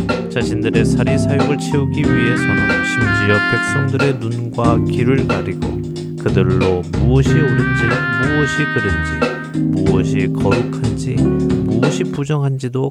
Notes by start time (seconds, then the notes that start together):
Already playing: F3 G3 A#3
0.09 G4 A#4, cross-stick, closed hi-hat
0.30 closed hi-hat
0.40 G1 D#4 G4, kick, closed hi-hat
0.62 C#4 F4, closed hi-hat
0.73 C2 E3 G#3 A#3 C4 G4, closed hi-hat
0.96 closed hi-hat
1.07 G#1 E5, kick, closed hi-hat
1.28 closed hi-hat
1.39 G5, cross-stick, closed hi-hat
1.61 closed hi-hat
1.71 F#1 A#5, closed hi-hat
1.93 closed hi-hat
2.02 F1 F3 G3 C4 D#4 G4, kick, closed hi-hat
2.07 G#3 D#4
2.25 closed hi-hat
2.36 G4, closed hi-hat
2.57 kick, closed hi-hat
2.69 cross-stick, closed hi-hat
2.90 closed hi-hat
3.01 G#1, kick, closed hi-hat
3.05 F4
3.21 closed hi-hat
3.28 F4
3.34 closed hi-hat
3.56 closed hi-hat
3.66 G#1, closed hi-hat
3.88 closed hi-hat
3.99 cross-stick, closed hi-hat
4.21 closed hi-hat
4.31 closed hi-hat
4.54 closed hi-hat
4.63 G1 D#3 G3 B3 D4 D#4, kick, closed hi-hat
4.72 F4
4.86 closed hi-hat
4.96 closed hi-hat
5.17 kick, closed hi-hat
5.29 cross-stick, closed hi-hat
5.51 closed hi-hat
5.62 G1, kick, closed hi-hat
5.83 closed hi-hat
5.95 closed hi-hat
6.17 closed hi-hat
6.28 C2, kick, closed hi-hat
6.50 cross-stick, closed hi-hat
6.61 cross-stick, closed hi-hat
6.83 closed hi-hat
6.93 C#2, kick, closed hi-hat
7.15 closed hi-hat
7.24 C2 D#3 G3 A#3 C4 G4, kick, closed hi-hat
7.29 D#4
7.47 closed hi-hat
7.58 G4, closed hi-hat
7.79 kick, closed hi-hat
7.88 E4 F4, cross-stick, closed hi-hat
8.12 closed hi-hat
8.23 D#2 D#4, kick, closed hi-hat
8.44 closed hi-hat
8.56 closed hi-hat
8.78 closed hi-hat
8.88 D#2, closed hi-hat
9.10 closed hi-hat
9.22 cross-stick, closed hi-hat
9.44 closed hi-hat
9.53 D#3 G3 A#3 C4 D#4, closed hi-hat
9.76 closed hi-hat
9.86 A1 D#3 G3 A3 B3 G4, kick, closed hi-hat
9.94 C4
10.08 closed hi-hat
10.19 closed hi-hat
10.40 kick, closed hi-hat
10.51 cross-stick, closed hi-hat
10.73 closed hi-hat
10.84 A1, kick, closed hi-hat
11.04 closed hi-hat
11.16 D2 D3 F#3 A3 C4 E4, closed hi-hat
11.25 F#4
11.39 closed hi-hat
11.49 B1, kick, closed hi-hat
11.71 closed hi-hat
11.83 cross-stick, closed hi-hat
12.04 closed hi-hat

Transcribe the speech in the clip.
자신들의 사리 사욕을 채우기 위해서는 심지어 백성들의 눈과 귀를 가리고 그들로 무엇이 옳은지 무엇이 그른지 무엇이 거룩한지 무엇이 부정한지도